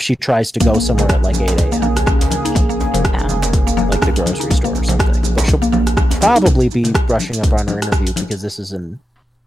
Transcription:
0.60 2.27 A#1 medium
0.60 6.42 C#3 medium
0.60 6.42 A#3 medium
0.60 0.68 A#3 loud
0.60 6.42 G#4 medium
0.60 kick loud
0.60 closed hi-hat medium
0.60 high conga loud
0.60 shaker medium
0.74 0.84 A#3 loud
0.74 djembe tone medium
0.74 shaker medium
0.85 shaker medium
0.98 1.05 F3 medium
0.98 closed hi-hat soft
0.98 low conga medium
0.98 shaker medium
1.09 kick loud
1.09 cross-stick loud
1.09 closed hi-hat medium
1.09 djembe tone medium
1.09 shaker soft
1.24 shaker soft
1.33 high conga medium
1.33 djembe tone medium
1.33 shaker medium
1.48 closed hi-hat soft
1.48 djembe slap medium
1.48 shaker medium
1.58 kick loud
1.58 closed hi-hat medium
1.58 djembe tone medium
1.58 low conga medium
1.58 shaker medium
1.72 1.81 A#3 medium
1.72 shaker medium
1.82 1.95 A#3 loud
1.82 high conga medium
1.82 shaker soft
1.96 cross-stick medium
1.96 closed hi-hat soft
1.96 djembe tone medium
1.96 shaker soft
2.06 2.19 C#4 medium
2.06 kick loud
2.06 cross-stick loud
2.06 high conga medium
2.06 shaker medium
2.21 closed hi-hat medium
2.21 djembe slap medium
2.21 djembe tone medium
2.21 djembe bass medium
2.21 shaker soft
2.31 closed hi-hat soft
2.31 high conga medium
2.31 shaker medium
2.45 2.55 D#4 medium
2.45 closed hi-hat soft
2.45 djembe tone medium
2.45 shaker soft
2.55 2.88 A#1 loud
2.55 2.63 A#3 medium
2.55 kick loud
2.55 closed hi-hat soft
2.55 high conga loud
2.55 shaker medium
2.69 2.79 A#3 loud
2.69 shaker medium
2.80 djembe tone medium
2.80 shaker medium
2.94 3.97 F1 medium
2.94 3.00 F3 medium
2.94 closed hi-hat soft
2.94 low conga medium
2.94 shaker medium
3.05 kick loud
3.05 cross-stick loud
3.05 closed hi-hat soft
3.05 djembe tone medium
3.05 shaker medium
3.19 shaker medium
3.29 high conga medium
3.29 djembe tone medium
3.29 shaker medium
3.42 closed hi-hat soft
3.42 djembe slap medium
3.42 shaker medium
3.53 kick loud
3.53 closed hi-hat medium
3.53 low conga medium
3.53 shaker medium
3.67 3.76 A#3 loud
3.67 djembe tone medium
3.67 shaker medium
3.77 3.90 A#3 loud
3.77 high conga loud
3.77 shaker soft
3.92 cross-stick medium
3.92 closed hi-hat soft
3.92 djembe tone medium
3.92 shaker medium
4.02 4.14 C#4 medium
4.02 kick loud
4.02 cross-stick loud
4.02 djembe bass medium
4.02 shaker medium
4.16 closed hi-hat medium
4.16 djembe tone medium
4.16 shaker medium
4.26 closed hi-hat soft
4.26 high conga loud
4.26 shaker medium
4.40 4.50 D#4 medium
4.40 closed hi-hat soft
4.40 shaker medium
4.50 6.17 A#1 medium
4.50 4.58 A#3 loud
4.50 kick loud
4.50 closed hi-hat soft
4.50 high conga loud
4.50 djembe tone medium
4.50 shaker medium
4.64 4.74 A#3 loud
4.64 shaker medium
4.75 djembe tone medium
4.75 shaker medium
4.88 4.95 F3 loud
4.88 closed hi-hat soft
4.88 low conga loud
4.88 shaker medium
4.99 kick loud
4.99 cross-stick loud
4.99 closed hi-hat soft
4.99 djembe tone medium
4.99 shaker medium
5.14 shaker medium
5.23 high conga medium
5.23 shaker loud
5.38 closed hi-hat soft
5.38 djembe slap medium
5.38 djembe tone medium
5.38 shaker medium
5.48 kick loud
5.48 closed hi-hat soft
5.48 low conga medium
5.48 shaker medium
5.62 5.71 A#3 loud
5.62 djembe tone medium
5.62 shaker medium
5.72 5.85 A#3 loud
5.72 high conga loud
5.72 shaker medium
5.87 cross-stick medium
5.87 closed hi-hat soft
5.87 djembe tone medium
5.87 shaker medium
5.97 6.10 C#4 medium
5.97 kick loud
5.97 cross-stick loud
5.97 high conga medium
5.97 shaker medium
6.11 closed hi-hat soft
6.11 djembe slap medium
6.11 djembe bass medium
6.11 shaker medium
6.21 closed hi-hat soft
6.21 djembe tone loud
6.21 high conga loud
6.21 shaker loud
6.35 6.45 D#4 medium
6.35 closed hi-hat soft
6.35 shaker soft
6.46 kick loud
6.46 closed hi-hat medium
6.46 high conga loud
6.46 shaker medium
6.60 shaker medium
6.71 shaker medium
6.84 closed hi-hat soft
6.84 low conga medium
6.84 shaker medium
6.95 kick loud
6.95 cross-stick loud
6.95 closed hi-hat medium
6.95 shaker medium
7.09 shaker medium
7.19 high conga medium
7.19 shaker medium
7.33 closed hi-hat soft
7.33 shaker medium
7.43 kick loud
7.43 closed hi-hat medium
7.43 high conga medium
7.43 low conga medium
7.43 shaker medium
7.58 shaker loud
7.68 high conga loud
7.68 shaker medium
7.82 cross-stick medium
7.82 closed hi-hat soft
7.82 shaker medium
7.92 kick loud
7.92 cross-stick loud
7.92 shaker medium
8.07 closed hi-hat medium
8.07 shaker medium
8.16 closed hi-hat medium
8.16 high conga medium
8.16 shaker loud
8.31 closed hi-hat soft
8.31 shaker medium

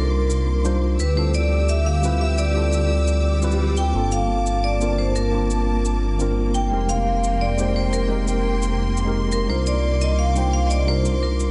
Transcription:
0.00 0.98 C2 medium
0.00 0.64 G3 medium
0.00 0.96 A#3 medium
0.00 0.64 D4 medium
0.00 0.65 D#4 medium
0.00 0.65 F4 medium
0.00 0.61 A#4 medium
0.00 1.01 A#4 medium
0.00 0.66 C5 medium
0.00 0.96 C6 medium
0.00 0.97 D6 medium
0.30 shaker medium
0.64 0.98 G3 medium
0.64 0.98 D4 medium
0.64 0.99 D#4 medium
0.64 0.99 F4 medium
0.64 0.99 C5 medium
0.64 shaker medium
1.00 3.93 D2 medium
1.00 3.92 G4 medium
1.00 1.18 B4 medium
1.00 6.68 D6 medium
1.00 3.92 E6 medium
1.00 shaker medium
1.15 2.01 G3 medium
1.15 2.01 C4 medium
1.15 2.02 E4 medium
1.15 2.02 F4 medium
1.15 2.03 A4 medium
1.15 1.25 C5 medium
1.34 1.70 D5 medium
1.34 shaker medium
1.69 1.85 E5 medium
1.69 shaker medium
1.86 2.19 F5 medium
2.02 2.53 G3 medium
2.02 2.53 C4 medium
2.02 2.54 E4 medium
2.02 2.54 F4 medium
2.02 2.55 B4 medium
2.02 shaker medium
2.21 2.39 E5 medium
2.38 3.56 D5 medium
2.38 shaker medium
2.54 3.40 G3 medium
2.54 3.40 C4 medium
2.54 3.40 E4 medium
2.54 3.41 F4 medium
2.54 3.41 A4 medium
2.73 shaker medium
3.08 shaker medium
3.25 swell medium
3.41 3.92 G3 medium
3.41 3.92 C4 medium
3.41 3.93 E4 medium
3.41 3.93 F4 medium
3.41 3.93 B4 medium
3.41 shaker medium
3.51 shaker soft
3.77 4.13 G5 loud
3.77 shaker medium
3.93 6.70 G1 medium
3.93 4.78 A#3 medium
3.93 11.50 A#3 medium
3.93 4.79 C4 medium
3.93 4.79 D4 medium
3.93 4.80 F4 medium
3.93 4.80 A4 medium
3.93 6.69 A5 medium
4.12 4.66 F5 loud
4.12 shaker medium
4.46 shaker medium
4.64 4.96 D5 medium
4.79 5.30 A#3 medium
4.79 5.31 C4 medium
4.79 5.31 D4 medium
4.79 5.32 F4 medium
4.79 5.32 A#4 medium
4.79 shaker medium
4.98 5.16 C5 medium
5.16 5.81 A#4 medium
5.16 shaker medium
5.31 6.17 A#3 medium
5.31 6.18 C4 medium
5.31 6.18 D4 medium
5.31 6.18 F4 medium
5.31 6.19 A5 medium
5.51 shaker medium
5.85 shaker medium
6.18 6.69 A#3 medium
6.18 6.70 C4 medium
6.18 6.70 D4 medium
6.18 6.70 F4 medium
6.18 6.71 A#4 medium
6.18 shaker soft
6.54 6.87 G5 loud
6.54 shaker medium
6.70 9.48 F1 medium
6.70 7.56 G#3 medium
6.70 7.56 C4 medium
6.70 7.57 D#4 medium
6.70 7.57 G4 medium
6.70 7.58 A#4 medium
6.70 9.47 G5 medium
6.70 11.50 C6 medium
6.89 7.43 F5 medium
6.89 shaker medium
7.24 shaker medium
7.41 7.77 D5 medium
7.57 8.08 G#3 medium
7.57 8.08 C4 medium
7.57 8.09 D#4 medium
7.57 8.09 G4 medium
7.57 8.10 C5 medium
7.57 shaker soft
7.76 7.84 C5 medium
7.93 8.59 A#4 medium
7.93 shaker medium
8.09 8.95 G#3 medium
8.09 8.95 C4 medium
8.09 8.95 D#4 medium
8.09 8.96 G4 medium
8.09 8.96 A#4 medium
8.28 shaker medium
8.63 shaker medium
8.97 shaker medium
9.05 9.47 G#3 medium
9.05 9.47 C4 medium
9.05 9.47 D#4 medium
9.05 9.48 G4 medium
9.05 9.48 A#4 medium
9.32 9.50 A#4 medium
9.32 shaker medium
9.48 11.50 C2 medium
9.48 10.33 G3 medium
9.48 10.34 D4 medium
9.48 10.34 D#4 medium
9.48 10.35 F4 medium
9.48 10.35 A#4 medium
9.48 9.67 C5 medium
9.48 11.50 D6 medium
9.67 9.99 D5 medium
9.67 shaker medium
10.01 10.19 D#5 medium
10.01 shaker medium
10.19 10.37 F5 medium
10.34 10.85 G3 medium
10.34 10.86 D4 medium
10.34 10.86 D#4 medium
10.34 10.87 F4 medium
10.34 10.87 C5 medium
10.34 10.54 G5 medium
10.34 shaker medium
10.53 10.67 F5 medium
10.67 10.89 D5 medium
10.67 10.71 D#5 medium
10.67 shaker medium
10.86 11.50 G3 medium
10.86 11.50 D4 medium
10.86 11.50 D#4 medium
10.86 11.50 F4 medium
10.86 11.50 A#4 medium
10.86 11.24 C5 medium
11.05 shaker medium
11.23 11.50 A#4 medium
11.40 shaker medium

